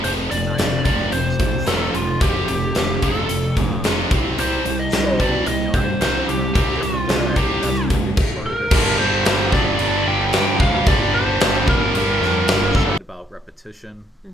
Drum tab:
CC |--------|--------|--------|------x-|
HH |xxxxxxxx|xxxxxxxx|xxxxxxxx|xxxxxx--|
SD |--o---o-|--o---o-|--o---o-|--o-----|
BD |---o-o--|o--o-o-o|---o-o--|o--o-oo-|

CC |x-x-x-x-|x-x-x-x-|
HH |--------|--------|
SD |--oo--o-|--o--oo-|
BD |o--o---o|o--o---o|